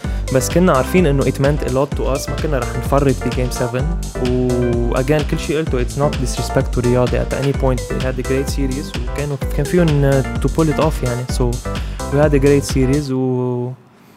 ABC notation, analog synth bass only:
X:1
M:4/4
L:1/16
Q:"Swing 16ths" 1/4=128
K:Clyd
V:1 name="Analog synth bass" clef=bass
G,,,2 z G,,,2 z C,,2 z G,,,2 z C,,2 z2 | A,,,2 z A,,,2 z _B,,,2 z =F,,,2 z B,,,2 z2 | G,,,2 z G,,,2 z C,,2 z G,,,2 z C,,2 z2 | A,,,2 z A,,,2 z _B,,,2 z =F,,,2 z B,,,2 z2 |
G,,,2 z G,,,2 z C,,2 z G,,,2 z C,,2 z2 | A,,,2 z A,,,2 z _B,,,2 z =F,,,2 z B,,,2 z2 | G,,,2 z G,,,2 z C,,2 z G,,,2 z C,,2 z2 |]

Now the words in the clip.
بس كنا عارفين إنه it meant a lot to us ما كنا رح نفرط ب game 7 و again كل شيء قلته. it's not disrespect to رياضي at any point they had a great series. وكانوا كان فيهم to pull it off يعني. so we had a great series. و